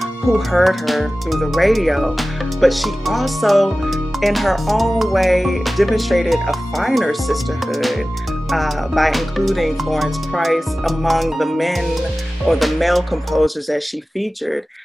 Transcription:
Already playing: synth pluck A#2 A#3, string section C3 F4 A#4 F5
0.01 grand piano C#6, closed hi-hat
0.23 808-style bass A#1, synth pluck C4
0.35 grand piano C#6
0.45 synth pluck A#2, closed hi-hat
0.56 808-style bass F2
0.66 synth pluck A#3, grand piano C6, cross-stick, closed hi-hat
0.78 closed hi-hat
0.88 synth pluck A#3, snare, clap, closed hi-hat
1.00 808-style bass A#1
1.10 synth pluck A#2
1.22 closed hi-hat
1.32 808-style bass D#1, synth pluck D#3, string section C#4 F#4 D#5, grand piano D#6, closed hi-hat
1.53 808-style bass A#1, synth pluck C#4, grand piano C#6, closed hi-hat
1.65 808-style bass D#1
1.75 closed hi-hat
1.87 808-style bass D#2
1.97 808-style bass D#1, synth pluck D#4, grand piano D#6
2.08 808-style bass D#1
2.19 synth pluck D#3, snare, clap, closed hi-hat
2.40 synth pluck C#4, cross-stick
2.52 closed hi-hat
2.62 synth pluck C#4
2.84 synth pluck D#3, grand piano C6, closed hi-hat
3.06 synth pluck D#3, grand piano C#6, closed hi-hat
3.27 synth pluck C#4, closed hi-hat
3.49 grand piano D#6, closed hi-hat
3.71 808-style bass A#1, synth pluck D#4
3.82 808-style bass D#1, grand piano D#6
3.93 synth pluck D#3, closed hi-hat
4.14 synth pluck C#4, grand piano C6, closed hi-hat
4.26 closed hi-hat
4.36 synth pluck C#4, grand piano A#5, snare, clap, closed hi-hat
4.48 808-style bass D#1
4.58 synth pluck D#3, open hi-hat
4.69 808-style bass A#1, closed hi-hat
4.79 808-style bass A#1, synth pluck A#2, string section C3 F4 F5, grand piano A#5, closed hi-hat
5.01 808-style bass C2, synth pluck A#3, grand piano C6, closed hi-hat
5.13 808-style bass A#1
5.23 closed hi-hat
5.45 808-style bass C#2, synth pluck C4, grand piano C#6
5.56 808-style bass A#1
5.66 synth pluck A#2, snare, clap, closed hi-hat
5.88 synth pluck A#3, cross-stick
6.00 closed hi-hat
6.10 synth pluck A#3
6.32 synth pluck A#2, grand piano A#5, closed hi-hat
6.53 synth pluck A#2, grand piano C6, closed hi-hat
6.75 synth pluck A#3, closed hi-hat
6.97 grand piano C#6, closed hi-hat
7.19 808-style bass A#1, synth pluck C4
7.30 grand piano C#6
7.40 synth pluck A#2, closed hi-hat
7.52 808-style bass F2
7.62 synth pluck A#3, grand piano C6, cross-stick, closed hi-hat
7.74 closed hi-hat
7.84 synth pluck A#3, snare, clap, closed hi-hat
7.95 808-style bass A#1
8.06 synth pluck A#2
8.17 closed hi-hat
8.27 808-style bass D#1, synth pluck D#3, string section C#4 F#4 A#4 D#5, grand piano D#6, closed hi-hat
8.49 808-style bass A#1, synth pluck C#4, grand piano C#6, closed hi-hat
8.61 808-style bass D#1
8.71 closed hi-hat
8.82 808-style bass D#2
8.92 808-style bass D#1, synth pluck D#4, grand piano D#6
9.04 808-style bass D#1
9.14 synth pluck D#3, snare, clap, closed hi-hat
9.36 synth pluck C#4, cross-stick
9.48 closed hi-hat
9.58 synth pluck C#4
9.79 synth pluck D#3, grand piano C6, closed hi-hat
10.01 synth pluck D#3, grand piano C#6, closed hi-hat
10.23 synth pluck C#4, closed hi-hat
10.45 grand piano D#6, closed hi-hat
10.66 808-style bass A#1, synth pluck D#4
10.78 808-style bass D#1, grand piano D#6
10.88 synth pluck D#3, closed hi-hat
11.10 synth pluck C#4, grand piano C6, closed hi-hat
11.22 closed hi-hat
11.32 synth pluck C#4, grand piano A#5
11.53 synth pluck D#3
11.75 808-style bass A#1, grand piano A#4, closed hi-hat, downlifter
11.97 808-style bass C2, grand piano C5, closed hi-hat
12.09 808-style bass A#1
12.19 closed hi-hat
12.40 808-style bass C#2, grand piano C#5
12.52 808-style bass A#1
12.62 snare, clap, closed hi-hat
12.96 closed hi-hat
13.27 grand piano A#4, closed hi-hat

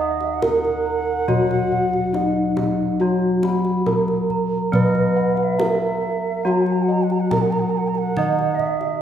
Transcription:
Already playing: kettle gongs D#2 D#5, bronze metallophone D#4 D#5
0.00 bansuri E5, kettle gongs F#5, bronze metallophone D#6
0.11 bansuri D#5
0.21 bansuri E5, kendang slap
0.34 bansuri F#5
0.42 kettle gongs E4 A#5, bronze metallophone A#4 A#5, kendang high, kendang low
0.65 kendang slap
0.86 bronze metallophone A#5
1.28 bronze metallophone F#3 F#4 F#5, kettle gongs F#3 D#5, kendang low
1.51 kendang slap
1.72 kettle gongs F#5, bronze metallophone F#5, kendang low
1.93 kendang slap
2.13 bronze metallophone D#4 D#5, kettle gongs E4 D#5, kendang high
2.57 bronze metallophone D#5, kendang high, kendang low
3.00 bronze metallophone F#3 F#4 F#5, kettle gongs F#4 A#5
3.43 bronze metallophone F#5, kettle gongs B5, kendang high
3.65 kendang slap
3.86 kettle gongs E4 A#5, bronze metallophone A#4 A#5, kendang high, kendang low
4.08 kendang slap
4.30 bronze metallophone A#5, kendang low
4.72 kettle gongs F#3 A#5, bronze metallophone B3 B4 B5, bansuri D#5, kendang low
4.95 kendang slap
5.16 kettle gongs F#5, bronze metallophone B5
5.36 bansuri F#5, kendang slap
5.44 bansuri E5
5.59 kettle gongs E4 A#5, bronze metallophone A#4 A#5, kendang high
6.02 bronze metallophone A#5
6.44 bronze metallophone F#3 F#4 F#5, kettle gongs F#4 A#5, bansuri F#5
6.52 bansuri A#5
6.62 bansuri F#5
6.66 kendang slap
6.72 bansuri A#5
6.83 bansuri F#5
6.88 kettle gongs D#5, bronze metallophone F#5
6.92 bansuri A#5
7.03 bansuri F#5
7.10 bansuri A#5, kendang slap
7.20 bansuri F#5
7.30 kettle gongs E4 A#5, bronze metallophone A#4 A#5, bansuri A#5, kendang high, kendang low
7.41 bansuri F#5
7.51 bansuri A#5, kendang slap
7.60 bansuri F#5
7.70 bansuri A#5, bronze metallophone A#5
7.78 bansuri F#5
7.88 bansuri A#5
7.95 bansuri F#5, kendang slap
8.17 kettle gongs D#3 F#5, bronze metallophone D#4 D#5 D#6, kendang low
8.39 kendang slap
8.55 bansuri E5
8.59 kettle gongs D#5, bronze metallophone D#6, kendang low
8.81 kendang slap

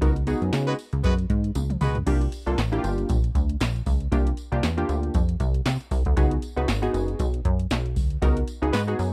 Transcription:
0.01 analog synth bass C#2, analog polysynth B3 D#4 F#4 A#4, kick, closed hi-hat, tambourine
0.16 closed hi-hat
0.27 analog polysynth B3 D#4 F#4 G#4, closed hi-hat, tambourine
0.42 analog synth bass F#2, closed hi-hat
0.53 analog synth bass C#3, snare, clap, closed hi-hat, tambourine
0.67 horn section G#3 B3 F#4 B4, closed hi-hat
0.79 open hi-hat, tambourine
0.93 analog synth bass C#2, closed hi-hat
1.04 analog synth bass F#2, horn section G#3 B3 F#4 B4, kick, closed hi-hat, tambourine
1.19 closed hi-hat
1.30 analog synth bass G#2, kick, closed hi-hat
1.44 closed hi-hat
1.55 analog synth bass C#2, closed hi-hat, high tom, tambourine
1.70 closed hi-hat, mid tom
1.81 analog synth bass C#2, horn section G#3 B3 F#4 B4, mid tom, open hi-hat, tambourine
1.95 closed hi-hat, floor tom
2.06 analog synth bass C2, analog polysynth A#3 D4 F4 G4, kick, closed hi-hat, crash
2.21 closed hi-hat
2.32 closed hi-hat, tambourine
2.46 analog synth bass C2, analog polysynth A#3 D4 F4 A4, closed hi-hat
2.58 analog synth bass A1, snare, clap, closed hi-hat, tambourine
2.72 analog polysynth A#3 D4 E4 G4, closed hi-hat
2.79 analog polysynth F4
2.84 analog synth bass G1, closed hi-hat, tambourine
2.98 closed hi-hat
3.09 analog synth bass A#1, kick, closed hi-hat, tambourine
3.24 closed hi-hat
3.35 analog synth bass D2, kick, closed hi-hat, tambourine
3.49 closed hi-hat
3.60 analog synth bass A#1, snare, clap, closed hi-hat, tambourine
3.76 closed hi-hat
3.86 analog synth bass C#2, kick, open hi-hat, tambourine
4.00 closed hi-hat
4.12 analog synth bass C2, analog polysynth A#3 D4 F4 G4, kick, closed hi-hat, tambourine
4.27 closed hi-hat
4.37 closed hi-hat, tambourine
4.52 analog synth bass C2, analog polysynth A#3 D4 F4 G4, closed hi-hat
4.63 analog synth bass E2, snare, clap, closed hi-hat, tambourine
4.77 analog polysynth A#3 D4 F4 G4, closed hi-hat
4.89 analog synth bass D2, closed hi-hat, tambourine
5.03 closed hi-hat
5.14 analog synth bass F2, kick, closed hi-hat, tambourine
5.29 closed hi-hat
5.40 analog synth bass C2, kick, closed hi-hat, tambourine
5.54 closed hi-hat
5.66 analog synth bass C3, snare, clap, closed hi-hat, tambourine
5.81 closed hi-hat
5.91 analog synth bass C2, kick, open hi-hat, tambourine
6.05 analog synth bass D2, kick, closed hi-hat
6.17 analog synth bass C#2, analog polysynth B3 D#4 F#4 G#4, kick, closed hi-hat, tambourine
6.31 closed hi-hat
6.42 closed hi-hat, tambourine
6.56 analog synth bass C#2, analog polysynth B3 D#4 F#4 B4, closed hi-hat
6.68 analog synth bass G#1, snare, clap, closed hi-hat, tambourine
6.82 analog polysynth B3 D#4 F#4 G#4, closed hi-hat
6.94 analog synth bass F#1, closed hi-hat, tambourine
7.08 closed hi-hat
7.19 analog synth bass B1, kick, closed hi-hat, tambourine
7.34 closed hi-hat
7.45 analog synth bass F#2, kick, closed hi-hat
7.59 closed hi-hat
7.71 analog synth bass B1, snare, clap, closed hi-hat, tambourine
7.86 closed hi-hat
7.96 analog synth bass D2, kick, open hi-hat, tambourine
8.10 closed hi-hat
8.22 analog synth bass C#2, analog polysynth B3 D#4 F#4 A#4, kick, closed hi-hat, tambourine
8.37 closed hi-hat
8.48 closed hi-hat, tambourine
8.62 analog synth bass C#2, analog polysynth B3 D#4 F#4 G#4, closed hi-hat
8.73 analog synth bass G#2, horn section G#3 B3 F#4 B4, snare, clap, closed hi-hat, tambourine
8.87 analog polysynth B3 D#4 F#4 G#4, closed hi-hat
8.99 analog synth bass F#2, open hi-hat, tambourine

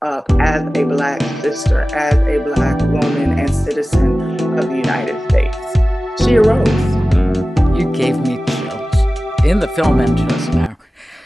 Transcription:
0.29 fingered electric bass E1, tine electric piano E3 B3 D4 G4, string machine E4 D5 G5, kick, closed hi-hat
0.74 tine electric piano E3 B3 D4 G4, closed hi-hat
0.98 closed hi-hat
1.20 snare, closed hi-hat
1.44 closed hi-hat
1.66 kick, closed hi-hat
1.89 closed hi-hat
2.11 kick, closed hi-hat
2.56 fingered electric bass B1, tine electric piano E3 B3 D4 G4, closed hi-hat
2.79 fingered electric bass A1, closed hi-hat
3.02 snare, closed hi-hat
3.25 fingered electric bass E2
3.48 fingered electric bass F#1, string machine F#4 E5 A5, closed hi-hat
3.71 closed hi-hat
3.92 fingered electric bass F#1, tine electric piano E3 A3 C4 F#4, kick, closed hi-hat
4.38 tine electric piano E3 A3 C4 F#4, closed hi-hat
4.62 closed hi-hat
4.84 snare, closed hi-hat
5.08 closed hi-hat
5.30 kick, closed hi-hat
5.53 closed hi-hat
5.75 kick, closed hi-hat
6.19 fingered electric bass F#1, tine electric piano E3 A3 C4 F#4, closed hi-hat
6.43 fingered electric bass F#1, closed hi-hat
6.66 snare, closed hi-hat
7.11 fingered electric bass F#2, kick, closed hi-hat
7.35 closed hi-hat
7.56 fingered electric bass E1, tine electric piano E3 B3 D4 G4, string machine G4 E5 D6, kick, closed hi-hat, cabasa
7.80 closed hi-hat
8.01 tine electric piano E3 B3 D4 G4, closed hi-hat, cabasa
8.25 closed hi-hat, cabasa
8.47 snare, closed hi-hat, cabasa
8.71 closed hi-hat
8.93 kick, closed hi-hat, cabasa
9.16 closed hi-hat, cabasa
9.38 kick, closed hi-hat, cabasa
9.62 closed hi-hat
9.83 fingered electric bass B1, tine electric piano E3 B3 D4 G4, kick, closed hi-hat, cabasa
10.07 fingered electric bass A1, closed hi-hat, cabasa
10.30 snare, closed hi-hat, cabasa
10.52 fingered electric bass E2, closed hi-hat

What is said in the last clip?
up as a Black sister, as a Black woman and citizen of the United States. She arose. You gave me chills in the film and just now.